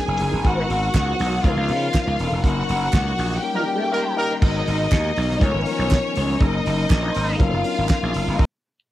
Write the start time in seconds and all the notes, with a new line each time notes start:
Already playing: F#3 B3 C#4 D#4 G#4 A#4 G#5
0.08 F#1
0.19 F#1, open hi-hat
0.33 G1
0.44 G#1 G#3 B3 D#4 F#4 A#4 F#5, kick, closed hi-hat
0.70 G#1, open hi-hat
0.94 C#2, kick, snare, clap, closed hi-hat
1.19 B1, open hi-hat
1.43 C#2 F3 B3 C#4 D#4 F4 A#4 F5, kick, closed hi-hat
1.57 C#2
1.68 C#3 F3 B3 C#4 D#4 A#4, open hi-hat
1.94 kick, snare, clap, closed hi-hat
2.07 C#2
2.19 E1, open hi-hat
2.32 F1
2.43 F#1 F#3 A#3 C#4 D#4 F#4 A#4 F#5, kick, closed hi-hat
2.69 F#1, open hi-hat
2.93 C#2, kick, snare, clap, closed hi-hat
3.18 A#1, open hi-hat
3.32 snare
3.42 G3 A#3 C#4 D#4 G4 A#4 G5
3.55 G3 A#3 D#4 A#4
3.66 G3 A#3 C#4 D#4 A#4
3.92 G3 A#3 D#4 A#4
4.17 G3 A#3 D#4 A#4
4.41 G#1 G#3 B3 D#4 F#4 A#4 D#5, kick, crash
4.67 G#1, open hi-hat
4.92 D#2, kick, snare, clap, closed hi-hat
5.16 B1, open hi-hat
5.30 snare
5.40 C#2 F3 B3 C#4 D#4 A#4 C#5, kick, closed hi-hat
5.54 G#1
5.65 D#3 B3 C#4 D#4 A#4, open hi-hat
5.71 F3
5.79 B1
5.91 kick, snare, clap, closed hi-hat
6.16 C#2, open hi-hat
6.39 F#1 F#3 A#3 C#4 D#4 G#4 D#5, kick, closed hi-hat
6.47 A#4
6.66 F#1, open hi-hat
6.90 A#1, kick, snare, clap, closed hi-hat
7.15 G#1, open hi-hat
7.39 F#1 F#3 B3 C#4 D#4 F4 A#4 F5, kick, closed hi-hat
7.54 F#1
7.63 F#3 B3 C#4 D4 A#4, open hi-hat
7.71 D#4
7.78 G#1
7.89 kick, snare, clap, closed hi-hat
8.03 A#1
8.14 F#1, open hi-hat
8.28 G1
8.38 G#1 G#3 B3 D#4 F#4 A#4 D#5, kick, closed hi-hat